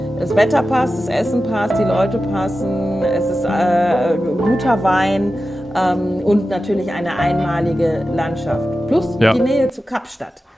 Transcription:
0.00 1.66 D2 soft
0.00 0.15 A2 soft
0.00 1.25 C4 soft
0.00 0.32 B4 medium
0.30 1.06 A2 soft
0.30 1.69 A4 medium
0.78 1.53 F3 soft
1.25 1.71 C4 soft
1.70 4.36 C2 medium
1.70 3.03 E5 medium
2.16 2.85 G2 soft
2.60 3.31 C4 soft
3.02 3.75 G2 soft
3.02 3.93 C5 medium
3.48 4.21 G3 soft
3.91 4.68 C4 soft
3.91 4.39 B4 medium
4.39 7.14 C2 soft
4.39 5.79 A4 medium
4.39 7.14 G5 soft
4.43 7.15 C6 soft
4.43 7.17 A6 soft
4.86 5.60 G2 soft
5.34 6.07 C4 soft
5.80 6.54 G2 soft
6.28 7.01 G3 soft
6.74 7.18 C4 soft
7.18 9.70 D2 soft
7.18 8.50 F5 medium
7.62 8.33 A2 soft
8.08 8.77 C4 soft
8.50 9.22 A2 soft
8.50 9.38 D5 medium
8.96 9.66 F3 soft
9.39 9.70 C4 soft
9.39 9.70 C5 medium

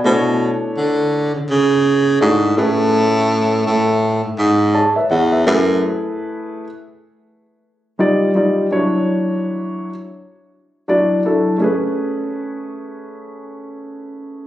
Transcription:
0.00 0.25 D5 medium
0.00 0.24 G#5 medium
0.04 0.52 B2 medium
0.04 1.22 A3 medium
0.04 1.22 D4 medium
0.04 1.22 E4 medium
0.04 0.13 C5 medium
0.12 1.26 C#5 medium
0.77 1.32 D3 medium
1.35 1.41 C#3 soft
1.49 2.18 C#3 medium
2.21 2.56 G#2 medium
2.21 2.51 A3 medium
2.21 2.52 D4 medium
2.21 2.52 E4 medium
2.21 2.52 F#4 medium
2.57 3.62 A2 medium
2.57 3.74 A3 medium
2.57 3.75 C#4 medium
2.57 3.75 G#4 medium
2.57 3.75 B4 medium
3.66 4.21 A2 medium
4.24 4.29 G#2 soft
4.38 4.83 G#2 medium
4.74 4.95 G#4 soft
4.74 4.95 C#5 medium
4.74 5.08 A5 medium
4.96 5.10 B4 medium
4.96 5.10 E5 medium
5.11 5.45 E2 medium
5.11 5.31 C#5 medium
5.11 5.44 F#5 medium
5.32 5.46 B4 medium
5.32 5.46 E5 medium
5.46 5.81 F#2 loud
5.46 6.64 A3 medium
5.46 6.64 E4 medium
5.46 6.64 G#4 medium
5.46 6.64 B4 medium
5.46 5.81 E5 medium
7.99 8.30 G3 medium
7.99 8.30 D#4 medium
7.99 8.30 F4 medium
7.99 8.30 D5 medium
8.35 8.66 G3 medium
8.35 8.66 D#4 medium
8.35 8.66 F4 medium
8.35 8.66 D5 medium
8.71 9.89 F#3 medium
8.71 9.89 D4 medium
8.71 9.89 E4 medium
8.71 9.89 C#5 medium
10.88 11.19 F#3 medium
10.88 11.19 D4 medium
10.88 11.19 E4 medium
10.88 11.19 D5 medium
11.24 11.55 F#3 medium
11.24 11.55 D4 medium
11.24 11.56 E4 medium
11.24 11.56 A4 medium
11.58 14.46 A3 medium
11.58 14.46 C#4 medium
11.58 14.46 G#4 medium
11.64 14.46 B4 medium

